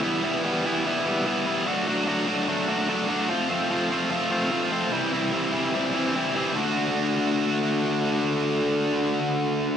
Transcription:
X:1
M:4/4
L:1/8
Q:1/4=147
K:Dmix
V:1 name="Distorted electric guitar"
[E,G,B,E] [E,G,B,E] [E,G,B,E] [E,G,B,E] [E,G,B,E] [E,G,B,E] [E,G,B,E] [E,G,B,E] | [F,A,DF] [F,A,DF] [F,A,DF] [F,A,DF] [F,A,DF] [F,A,DF] [F,A,DF] [F,A,DF] | [=F,A,C=F] [F,A,CF] [F,A,CF] [F,A,CF] [F,A,CF] [F,A,CF] [F,A,CF] [F,A,CF] | [C,E,G,CE] [C,E,G,CE] [C,E,G,CE] [C,E,G,CE] [C,E,G,CE] [C,E,G,CE] [C,E,G,CE] [C,E,G,CE] |
[D,A,DF]8- | [D,A,DF]8 |]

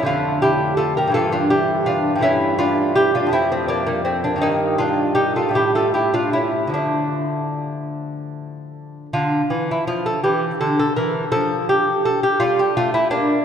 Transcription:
X:1
M:6/8
L:1/16
Q:3/8=55
K:Dm
V:1 name="Lute"
[DF]2 [EG]2 [FA] [GB] [FA] [DF] [EG]2 [DF]2 | [^CE]2 [DF]2 [EG] [DF] [=CE] [A,C] [B,D] [G,B,] [A,C] [B,D] | [B,_E]2 [DF]2 [EG] [FA] [=EG] [FA] [EG] [DF] [^CE]2 | [A,D]8- [A,D]2 z2 |
F3 E F A G2 A A B2 | A2 G2 A G F G F E D2 |]
V:2 name="Lute" clef=bass
[F,,D,A,]6 [G,,E,B,]6 | [G,,E,A,]6 [F,,F,A,]6 | [G,,_E,]6 [A,,G,A,]6 | [D,F,]12 |
D,2 E,2 F,2 E,2 D,2 E,2 | F,6 G,2 A,2 B,2 |]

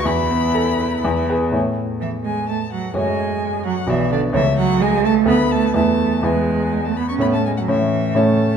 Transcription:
X:1
M:3/4
L:1/16
Q:1/4=127
K:A
V:1 name="Violin"
b8- b2 z2 | z4 e2 g2 a2 f2 | g6 f2 e2 d2 | e2 f2 g2 a2 b2 a2 |
a4 g4- g a b c' | b a g f e4 a4 |]
V:2 name="Grand piano"
E,,2 B,2 A2 B2 E,,2 [GB]2 | [A,,A,Ec]12 | [F,,A,Fc]8 [B,,,B,Fd]4 | [C,,A,Ac]8 [D,,B,AB]4 |
[E,,B,EB]4 [E,,B,EB]8 | [A,,A,Cc]4 [A,,A,Cc]4 [A,,A,Cc]4 |]
V:3 name="Cello" clef=bass
E8- E2 z2 | z4 E,2 G,2 A,2 F,2 | G,6 F,2 E,2 D,2 | E,2 F,2 G,2 A,2 B,2 A,2 |
A,4 G,4- G, A, B, C | B, A, G, F, E,4 A,4 |]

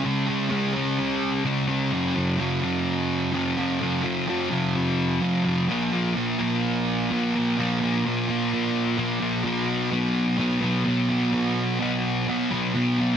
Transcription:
X:1
M:4/4
L:1/8
Q:1/4=128
K:Bmix
V:1 name="Distorted electric guitar" clef=bass
[C,G,C] [G,C] [C,G,C] [G,C]3 [C,G,C] [G,C] | [F,,C,F,] [C,F,] [F,,C,F,] [C,F,]3 [F,,C,F,] [C,F,] | [F,,C,F,] [C,F,] [F,,C,F,] [C,F,]3 [F,,C,F,] [C,F,] | [B,,F,B,] [F,B,] [B,,F,B,] [F,B,]3 [B,,F,B,] [F,B,] |
[B,,F,B,] [F,B,] [B,,F,B,] [F,B,]3 [B,,F,B,] [F,B,] | [B,,F,B,]2 [B,,F,B,]2 [B,,F,B,] [F,B,] [B,,F,B,] [F,B,] | [B,,F,B,]2 [B,,F,B,]2 [B,,F,B,] [F,B,] [B,,F,B,] [F,B,] |]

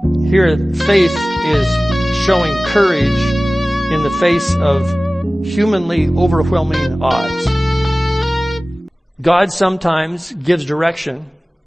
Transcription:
X:1
M:4/4
L:1/16
Q:"Swing 16ths" 1/4=81
K:Bbm
V:1 name="Lead electric guitar"
z4 d2 B2 e2 d2 e2 d2- | d12 z4 | z4 c2 B2 =A2 A2 B2 z2 |]
V:2 name="Tine electric piano"
[G,B,DF]8- [G,B,DF]2 [G,B,DF]6 | [A,B,DF]12 [A,CDA]4 | [F,CEF]16 |]
V:3 name="Fingered electric bass" clef=bass
E,,6- E,, z B,,,8 | B,,,6- B,,, z F,,8 | F,,,6- F,,, z C,,8 |]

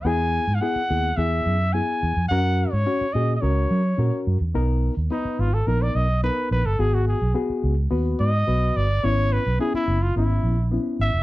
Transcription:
X:1
M:4/4
L:1/16
Q:1/4=107
K:B
V:1 name="Trumpet"
g3- g/2 ^e/2 f4 =e4 g4 | f3 c3 d3/2 d/2 c6 z2 | z4 D2 ^E =A ^A =d ^d2 B2 B =A | G F G2 z6 d4 =d2 |
c2 B2 G E2 ^E =E4 z2 e2 |]
V:2 name="Reed electric piano"
[B,EG]2 z2 [B,EG]2 [B,EG]2 [B,EG]2 z2 [B,EG]2 z2 | [CFA]2 z2 [CFc]2 [CFG]2 [CFA]2 z2 [CFA]2 z2 | [B,DA]2 z2 [B,DB]2 z2 [B,DA]2 z2 [B,DA]2 z2 | [B,FG]2 z2 [B,FG]2 z2 [B,FB]2 z2 [B,FB]2 z2 |
[B,CE]2 z2 [B,CE]2 z2 [B,CE]2 z2 [B,CE]2 z2 |]
V:3 name="Fingered electric bass" clef=bass
E,,3 G,, z2 D,,2 E,,2 F,,3 z E,, ^E,, | F,,3 G,, z2 A,,2 C,,2 F,2 A,, z F,, E,, | B,,,3 D,, z2 G,,,2 A,,,2 B,,,3 z A,,, =G,,, | G,,,3 B,,, z2 C,,2 D,,2 G,,2 B,,,2 =G,,,2 |
G,,,3 B,,, z2 F,,,2 G,,,2 A,,,3 z G,,, ^E,,, |]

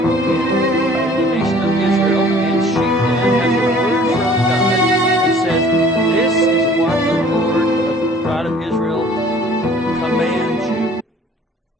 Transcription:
X:1
M:4/4
L:1/8
Q:1/4=87
K:Em
V:1 name="Violin section"
c4 G4 | B4 f4 | e4 d c3 | z2 A2 B3 A |]
V:2 name="Felt piano"
(3E,, E, G, (3E e E (3E,, E, G, (3E e E | (3E,, B,, G, (3E e E (3E,, B,, G, (3E e E | (3E,, E, A, (3E c E (3E,, E, A, (3E c E | (3E,, E, A, (3F d F (3E,, E, A, (3F d F |]
V:3 name="Cello"
C4 G,4 | B,4 F4 | E4 D C3 | z2 A,2 B,3 A, |]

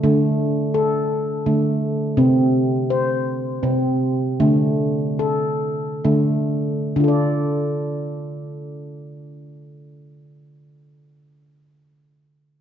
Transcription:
X:1
M:3/4
L:1/8
Q:"Swing 16ths" 1/4=71
K:Dm
V:1 name="Handpan"
A,2 A2 A,2 | C2 c2 C2 | A,2 A2 A,2 | z6 |
z6 |]
V:2 name="Handpan" clef=bass
D, z3 D,2 | C, z3 C,2 | D, z3 D,2 | [D,DFAd]6- |
[D,DFAd]6 |]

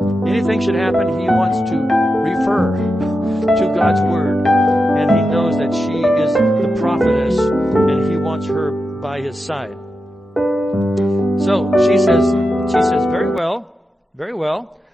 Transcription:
X:1
M:4/4
L:1/8
Q:1/4=91
K:G
V:1 name="Grand piano"
z3 e f2 g2 | z3 e f2 g2 | e3 d c2 B A | A2 G4 z [DB]- |
[DB]3 [Fd] [Ge]2 [Af]2 |]
V:2 name="Grand piano"
(3G,, B, E (3G B E (3A,, A, C (3E A C | (3F,, A, D (3A, A D (3G,, B, D (3B, B D | (3^G,, B, D (3E B D (3A,, =G, [CE] (3D,, F, [C_E] | [G,,G,B,D]8 |
(3G,, G, B, (3D B, G, (3E,, G, B, (3E B, G, |]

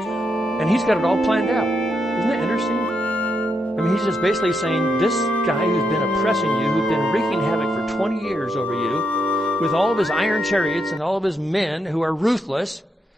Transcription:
X:1
M:3/4
L:1/8
Q:1/4=66
K:F
V:1 name="Flute"
a3 g a c' | f' z e'2 d'2 | c'3 b c' z | d'4 b'2 |]
V:2 name="Oboe"
d2 A4- | A z c4 | c4 f2 | z B2 B2 B |]
V:3 name="Clarinet"
F2 E2 D2 | F z F G3- | G2 F2 F2 | z F2 F2 F |]
V:4 name="French horn"
A, B, C B,3 | A,3 z C B, | A, G, A,2 A,2 | z D2 D2 D |]
V:5 name="Bassoon" clef=bass
F,,6- | F,,4- F,, z | A,,6 | G,,2 G,,2 G,,2 |]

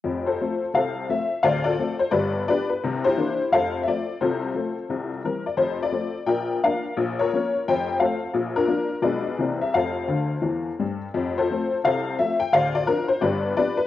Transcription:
X:1
M:4/4
L:1/16
Q:"Swing" 1/4=173
K:F
V:1 name="Honky-tonk piano"
z2 [FAc]6 [Acf]4 e4 | [cdf]2 [FAd]4 c2 [G=Bd]4 [GBd]2 B2 | z2 [EGc]6 [Acf]3 e d4 | [FAc]12 B2 d2 |
c2 d6 [Bdg]4 [Bdf]4 | z2 [FB_d]6 [cg]4 [Acf]4 | z2 [DFB]6 [^G=Bd]6 e2 | [Acf]12- [Acf]2 z2 |
z2 [FAc]6 [Acf]4 e2 g2 | [cdf]2 d2 B2 c2 [G=Bd]4 [GBd]2 B2 |]
V:2 name="Honky-tonk piano" clef=bass
[F,,,F,,]4 [F,A,C]4 [C,,C,]4 [F,A,C]4 | [D,,,D,,]4 [F,A,C]4 [G,,,G,,]4 [F,=B,D]4 | [C,,C,]4 [E,B,D]4 [F,,,F,,]4 [F,A,C]4 | [C,,C,]4 [F,A,C]4 [C,,C,]4 [E,G,C]4 |
[F,,,F,,]4 [F,A,C]4 [B,,,B,,]4 [F,B,D]4 | [B,,,B,,]4 [F,B,_D]4 [F,,,F,,]4 [F,A,C]4 | [B,,,B,,]4 [F,B,D]4 [=B,,,=B,,F,^G,D]4 [C,,C,E,_B,C]4 | [F,,,F,,]4 [D,,D,]4 [E,,E,]4 [G,,G,]4 |
[F,,,F,,]4 [F,A,C]4 [C,,C,]4 [F,A,C]4 | [D,,,D,,]4 [F,CD]4 [G,,,G,,]4 [F,=B,D]4 |]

